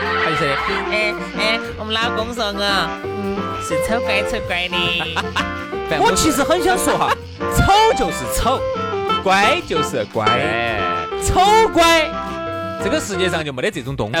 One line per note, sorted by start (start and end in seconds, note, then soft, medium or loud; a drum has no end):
0.00 0.21 F2 medium
0.00 0.24 C4 medium
0.00 0.24 F4 medium
0.00 0.70 A4 loud
0.00 0.25 A4 medium
0.00 high conga medium
0.00 short guiro medium
0.18 short guiro medium
0.34 0.61 C2 loud
0.34 cowbell medium
0.34 low conga medium
0.34 long guiro medium
0.67 0.95 C2 loud
0.67 0.85 C4 medium
0.67 0.85 F4 medium
0.67 0.87 G4 medium
0.67 0.86 A4 medium
0.67 high conga medium
0.67 low timbale medium
0.67 short guiro medium
0.85 1.01 F4 loud
0.85 short guiro medium
1.01 1.56 A#1 loud
1.01 1.20 F4 medium
1.01 cowbell medium
1.01 long guiro medium
1.18 1.24 D4 medium
1.18 1.36 D4 medium
1.18 1.24 F4 medium
1.18 1.24 A#4 medium
1.18 high conga medium
1.34 1.67 A#3 loud
1.34 1.59 D4 medium
1.34 1.59 F4 medium
1.34 1.59 A#4 medium
1.34 high conga medium
1.34 short guiro medium
1.53 short guiro medium
1.68 1.96 F2 medium
1.68 cowbell medium
1.68 low conga medium
1.68 long guiro medium
2.01 2.30 F2 loud
2.01 2.20 D4 medium
2.01 2.20 F4 medium
2.01 2.20 A#4 medium
2.01 high conga medium
2.01 low conga medium
2.01 short guiro medium
2.20 short guiro medium
2.36 2.91 C2 loud
2.36 cowbell loud
2.36 long guiro medium
2.52 2.59 C4 medium
2.52 2.59 E4 medium
2.52 2.59 G4 medium
2.69 2.93 C4 medium
2.69 3.06 D4 loud
2.69 2.93 E4 medium
2.69 2.94 G4 medium
2.69 high conga medium
2.69 short guiro medium
2.86 short guiro medium
3.03 3.30 G2 loud
3.03 3.38 G4 medium
3.03 cowbell medium
3.03 low conga medium
3.03 long guiro medium
3.36 3.64 G2 loud
3.36 3.54 C4 medium
3.36 3.54 E4 medium
3.36 3.55 G4 medium
3.36 3.70 A4 medium
3.36 high conga medium
3.36 low timbale medium
3.36 short guiro medium
3.54 short guiro medium
3.70 4.24 F2 loud
3.70 3.87 C5 loud
3.70 cowbell loud
3.70 long guiro medium
3.87 3.93 C4 medium
3.87 3.93 F4 medium
3.87 3.94 A4 medium
3.87 4.53 C5 medium
3.87 high conga medium
4.03 4.27 C4 medium
4.03 4.28 F4 medium
4.03 4.28 A4 medium
4.03 high conga medium
4.03 short guiro medium
4.21 short guiro medium
4.37 4.65 C2 loud
4.37 cowbell medium
4.37 low conga medium
4.37 long guiro medium
4.70 4.98 C2 loud
4.70 4.89 C4 medium
4.70 4.89 F4 medium
4.70 4.89 A4 medium
4.70 high conga medium
4.70 short guiro medium
4.88 short guiro medium
5.05 5.59 F2 loud
5.05 cowbell medium
5.05 long guiro medium
5.22 5.28 C4 medium
5.22 5.28 F4 medium
5.22 5.28 A4 medium
5.22 high conga medium
5.38 5.62 C4 medium
5.38 5.74 D4 loud
5.38 5.62 F4 medium
5.38 5.62 C5 medium
5.38 high conga medium
5.38 short guiro medium
5.56 short guiro medium
5.73 6.00 C2 loud
5.73 6.05 G4 medium
5.73 cowbell medium
5.73 low conga medium
5.73 long guiro medium
6.05 6.33 C2 loud
6.05 6.23 C4 medium
6.05 6.24 F4 medium
6.05 6.24 A4 medium
6.05 6.41 A4 medium
6.05 high conga medium
6.05 low timbale medium
6.05 short guiro medium
6.23 short guiro medium
6.40 6.94 A#1 loud
6.40 6.56 C5 medium
6.40 cowbell loud
6.40 low conga medium
6.40 long guiro medium
6.56 6.63 D4 medium
6.56 6.63 F4 medium
6.56 7.22 A#4 medium
6.56 6.63 A#4 medium
6.73 6.97 D4 medium
6.73 6.97 F4 medium
6.73 6.97 C5 medium
6.73 high conga medium
6.73 short guiro medium
6.91 short guiro medium
7.07 7.34 F2 medium
7.07 cowbell medium
7.07 low conga medium
7.07 long guiro medium
7.40 7.68 F2 loud
7.40 7.58 D4 medium
7.40 7.58 F4 medium
7.40 7.58 A#4 loud
7.40 high conga medium
7.40 low conga medium
7.40 low timbale medium
7.40 short guiro medium
7.57 7.75 F5 loud
7.57 short guiro medium
7.74 8.28 C2 medium
7.74 7.93 D5 loud
7.74 cowbell loud
7.74 long guiro medium
7.91 7.97 C4 medium
7.91 7.97 E4 medium
7.91 7.97 G4 medium
7.91 8.07 G5 medium
7.91 high conga medium
8.07 8.31 C4 medium
8.07 8.31 E4 medium
8.07 8.32 G4 medium
8.07 8.26 D5 medium
8.07 high conga medium
8.07 short guiro medium
8.24 8.41 C5 medium
8.24 short guiro medium
8.41 8.68 G2 loud
8.41 8.60 A4 medium
8.41 cowbell medium
8.41 low conga medium
8.41 long guiro medium
8.59 8.76 C5 medium
8.75 9.02 G2 loud
8.75 8.93 C4 medium
8.75 8.93 E4 medium
8.75 8.94 A4 medium
8.75 8.93 A#4 medium
8.75 high conga medium
8.75 short guiro medium
8.92 9.08 G4 loud
8.92 short guiro medium
9.09 9.21 F2 loud
9.09 9.20 C4 medium
9.09 9.20 F4 medium
9.09 9.20 A4 loud
9.09 9.17 A4 loud
9.09 high conga medium
9.09 high timbale medium
9.09 long guiro loud
9.42 9.55 F2 loud
9.42 9.53 C4 loud
9.42 9.53 F4 loud
9.42 9.53 A4 loud
9.42 9.51 A4 loud
9.42 high conga medium
9.42 high timbale loud
9.42 long guiro loud
9.75 9.89 F2 loud
9.75 9.86 C4 loud
9.75 9.86 F4 loud
9.75 9.86 A4 loud
9.75 9.84 A4 medium
9.75 high conga medium
9.75 high timbale loud
10.26 10.39 F2 loud
10.26 10.37 C4 loud
10.26 10.37 F4 loud
10.26 10.34 A4 loud
10.26 10.37 A4 loud
10.26 high conga loud
10.26 high timbale loud
10.26 long guiro loud
10.42 10.97 F2 loud
10.42 10.74 F4 medium
10.42 cowbell medium
10.42 long guiro medium
10.76 11.00 C4 medium
10.76 11.00 F4 medium
10.76 11.01 A4 medium
10.76 11.09 A4 loud
10.76 high conga medium
10.76 short guiro medium
10.95 short guiro medium
11.11 11.38 C2 medium
11.11 11.42 G4 medium
11.11 cowbell medium
11.11 long guiro medium
11.28 high conga medium
11.44 11.72 C2 medium
11.44 11.68 C4 medium
11.44 11.68 F4 medium
11.44 11.76 F4 medium
11.44 11.69 A4 medium
11.44 high conga medium
11.44 short guiro medium
11.62 short guiro medium
11.78 12.32 C2 loud
11.78 12.26 E4 medium
11.78 cowbell loud
11.78 long guiro medium
12.12 12.35 C4 medium
12.12 12.36 E4 medium
12.12 12.36 G4 medium
12.12 high conga medium
12.12 short guiro medium
12.29 12.92 E4 medium
12.29 short guiro medium
12.45 12.72 G2 medium
12.45 cowbell medium
12.45 long guiro medium
12.63 high conga medium
12.79 13.06 G2 medium
12.79 13.03 C4 medium
12.79 13.03 E4 medium
12.79 13.03 A#4 medium
12.79 high conga medium
12.79 low conga medium
12.79 low timbale medium
12.79 short guiro medium
12.95 short guiro medium
13.12 13.42 F2 loud
13.12 13.42 F4 loud
13.12 cowbell loud
13.12 long guiro medium